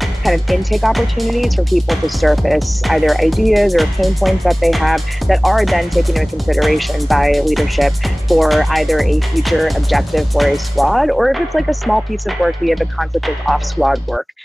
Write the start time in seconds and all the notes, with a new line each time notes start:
Already playing: F1
0.02 kick, snare, clap, closed hi-hat
0.14 snare, closed hi-hat
0.25 G#1, closed hi-hat, open hi-hat
0.38 closed hi-hat
0.49 kick, clap, closed hi-hat
0.62 closed hi-hat
0.73 closed hi-hat, open hi-hat
0.86 closed hi-hat
0.95 kick, snare, clap, closed hi-hat
1.09 closed hi-hat
1.20 closed hi-hat, open hi-hat
1.33 snare, closed hi-hat
1.43 A#1, kick, closed hi-hat
1.56 closed hi-hat
1.67 closed hi-hat, open hi-hat
1.80 closed hi-hat
1.90 kick, snare, clap, closed hi-hat
2.03 snare, closed hi-hat
2.13 A1, kick, closed hi-hat, open hi-hat
2.27 snare, closed hi-hat
2.38 kick, closed hi-hat
2.50 closed hi-hat
2.62 kick, closed hi-hat, open hi-hat
2.75 closed hi-hat
2.85 kick, snare, clap, closed hi-hat, open hi-hat
2.98 closed hi-hat
3.09 closed hi-hat, open hi-hat
3.22 closed hi-hat
3.32 F1, kick, closed hi-hat, shaker
3.45 closed hi-hat, shaker
3.56 closed hi-hat, open hi-hat
3.69 closed hi-hat, shaker
3.80 kick, snare, clap, closed hi-hat, shaker
3.92 snare, closed hi-hat, shaker
4.03 G#1, closed hi-hat, open hi-hat
4.16 closed hi-hat, shaker
4.27 kick, clap, closed hi-hat, shaker
4.40 closed hi-hat, shaker
4.50 closed hi-hat, open hi-hat
4.64 closed hi-hat, shaker
4.74 kick, snare, clap, closed hi-hat, shaker
4.87 closed hi-hat, shaker
4.98 closed hi-hat, open hi-hat
5.10 snare, closed hi-hat, shaker
5.21 A#1, kick, closed hi-hat, shaker
5.34 closed hi-hat, shaker
5.45 closed hi-hat, open hi-hat
5.58 closed hi-hat, shaker
5.68 kick, snare, clap, closed hi-hat, shaker
5.81 snare, closed hi-hat, shaker
5.92 A1, snare, closed hi-hat, open hi-hat
6.05 snare, closed hi-hat, shaker
6.16 kick, closed hi-hat, shaker
6.29 closed hi-hat, shaker
6.40 kick, closed hi-hat, open hi-hat
6.53 closed hi-hat, shaker
6.63 kick, snare, clap, closed hi-hat, open hi-hat, shaker
6.76 closed hi-hat, shaker
6.87 closed hi-hat, open hi-hat
7.00 closed hi-hat, shaker
7.10 F1, kick, closed hi-hat, shaker
7.23 closed hi-hat, shaker
7.34 closed hi-hat, open hi-hat
7.47 closed hi-hat, shaker
7.57 kick, snare, clap, closed hi-hat, shaker
7.71 snare, closed hi-hat, shaker
7.81 G#1, closed hi-hat, open hi-hat
7.94 closed hi-hat, shaker
8.05 kick, clap, closed hi-hat, shaker
8.18 closed hi-hat, shaker
8.29 closed hi-hat, open hi-hat
8.41 closed hi-hat, shaker
8.52 kick, snare, clap, closed hi-hat, shaker
8.65 closed hi-hat, shaker
8.76 closed hi-hat, open hi-hat
8.88 snare, closed hi-hat, shaker
8.99 A#1, kick, closed hi-hat, shaker
9.12 closed hi-hat, shaker
9.23 clap, closed hi-hat, open hi-hat
9.36 closed hi-hat, shaker
9.46 kick, snare, clap, closed hi-hat, shaker
9.59 snare, closed hi-hat, shaker
9.70 A1, kick, snare, closed hi-hat, open hi-hat
9.83 snare, closed hi-hat, shaker
9.94 kick, snare, closed hi-hat, shaker
10.07 snare, closed hi-hat, shaker
10.17 kick, snare, closed hi-hat, open hi-hat
10.30 snare, closed hi-hat, shaker
10.41 kick, snare, clap, closed hi-hat, shaker
10.54 snare, closed hi-hat, shaker
10.65 closed hi-hat, open hi-hat
10.78 closed hi-hat, shaker
10.87 F1, closed hi-hat
11.01 closed hi-hat
11.12 closed hi-hat
11.25 closed hi-hat
11.35 clap, closed hi-hat
11.48 snare, closed hi-hat
11.58 G#1, closed hi-hat
11.72 closed hi-hat
11.82 clap, closed hi-hat
11.96 closed hi-hat
12.06 closed hi-hat
12.19 closed hi-hat
12.30 clap, closed hi-hat
12.43 closed hi-hat
12.53 closed hi-hat
12.67 snare, closed hi-hat
12.77 A#1, closed hi-hat
12.90 closed hi-hat
13.01 closed hi-hat
13.14 closed hi-hat
13.24 clap, closed hi-hat
13.38 snare, closed hi-hat
13.48 A1, snare, closed hi-hat
13.61 snare, closed hi-hat
13.72 closed hi-hat
13.84 closed hi-hat
13.94 closed hi-hat
14.08 closed hi-hat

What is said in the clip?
kind of intake opportunities for people to surface either ideas or pain points that they have that are then taken into consideration by leadership for either a future objective for a squad or if it's like a small piece of work we have a concept of off squad work